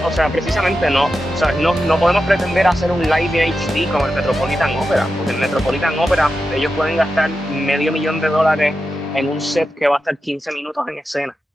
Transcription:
Already playing: fingered electric bass D#2, overdriven electric guitar D#3 A#3 D#4, distorted electric guitar D#3 G3 A#3 D#4, lead electric guitar D#5
0.17 kick
0.47 fingered electric bass F1, distorted electric guitar F2 C3 F3 A3 C4, lead electric guitar F5, kick, crash
0.65 snare
0.96 lead electric guitar C5
1.10 fingered electric bass F1, snare, crash
1.43 fingered electric bass F1, distorted electric guitar F2 C3 F3 A3 C4, lead electric guitar D5, kick
1.74 fingered electric bass F1, overdriven electric guitar F2 C3 F3, lead electric guitar D5, crash
2.06 fingered electric bass C2, lead electric guitar G5
2.37 fingered electric bass F1, snare, crash
2.56 snare
2.72 fingered electric bass F1, kick
3.03 fingered electric bass G1, distorted electric guitar G2 D3 G3 A#3 D4, lead electric guitar G5, kick, crash
3.35 fingered electric bass G1
3.51 lead electric guitar C5
3.67 fingered electric bass G1, snare, crash
3.99 fingered electric bass G1, distorted electric guitar G2 D3 G3 A#3 D4, lead electric guitar D5, kick
4.31 fingered electric bass G1, overdriven electric guitar G2 D3 G3, lead electric guitar G5, snare
4.48 snare
4.63 fingered electric bass G1
4.80 snare
4.95 fingered electric bass G2, snare
5.27 snare
5.42 snare
5.58 fingered electric bass G1, distorted electric guitar G2 D3 G3 A#3 D4, kick, snare
6.05 fingered electric bass G1, distorted electric guitar G2 D3 G3 A#3 D4, kick, crash

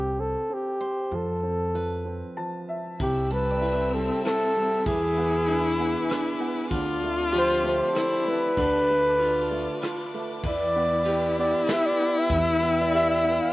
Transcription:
Already playing: upright bass C2, upright piano C4, flugelhorn G4
0.19 upright piano C4, flugelhorn A4
0.50 upright piano C4, flugelhorn G4
0.80 steel-string acoustic guitar C5
1.11 upright bass F2, upright piano F3, flugelhorn A4
1.43 upright piano C4
1.74 upright piano F3, steel-string acoustic guitar B4
2.05 upright piano C4
2.37 upright piano F3 A5
2.69 upright piano E5
3.00 upright bass C2, upright piano C3, viola C4, string section C4 E5 G5 E6, flugelhorn G4, kick, ride
3.31 upright piano G3, steel-string acoustic guitar A4, flugelhorn B4
3.50 steel-string acoustic guitar D5
3.61 upright piano E4, ride
3.72 steel-string acoustic guitar E5
3.93 upright piano G3, flugelhorn A4
4.24 upright piano E4, flugelhorn A4, cross-stick, ride
4.55 upright piano G3
4.86 upright bass E2, upright piano E3, viola E4, flugelhorn G#4, string section B4 G#5 D6, kick, ride
5.17 upright piano B3
5.48 upright piano D4, steel-string acoustic guitar G#4, ride
5.79 upright piano B3
6.08 upright piano D4, cross-stick, ride
6.40 upright piano B3
6.71 upright bass D2, upright piano D3, string section C4 D5 A5, viola F4, kick, ride
7.03 upright piano A3
7.32 upright piano F3, steel-string acoustic guitar G4, ride
7.37 flugelhorn C5
7.64 upright piano A3
7.68 flugelhorn C5
7.95 viola E4, upright piano A4, cross-stick, ride
8.27 upright piano A3, flugelhorn B4
8.57 upright bass D2, upright piano D3, viola D4, steel-string acoustic guitar A4, string section B4 D6, kick, ride
8.90 upright piano A3
9.19 upright piano D4, viola F4, ride
9.51 upright piano A3
9.81 upright piano F4, cross-stick, ride
10.14 upright piano A3
10.43 upright bass E2, upright piano E3, viola E4, string section E5 G5, kick, ride
10.47 flugelhorn D5
10.76 upright piano B3
11.05 steel-string acoustic guitar G4, upright piano G4, ride
11.39 upright piano B3, flugelhorn D5
11.67 upright piano B4, snare, ride
11.71 flugelhorn E5
11.86 flugelhorn D5
12.01 upright piano B3
12.18 flugelhorn E5
12.29 upright bass E2, upright piano E3, string section E6, kick, ride
12.60 upright piano B3, steel-string acoustic guitar B4
12.81 steel-string acoustic guitar D5
12.91 upright piano G4, flugelhorn E5, ride
13.02 steel-string acoustic guitar E5
13.10 flugelhorn E5
13.24 upright piano B3
13.41 flugelhorn F5

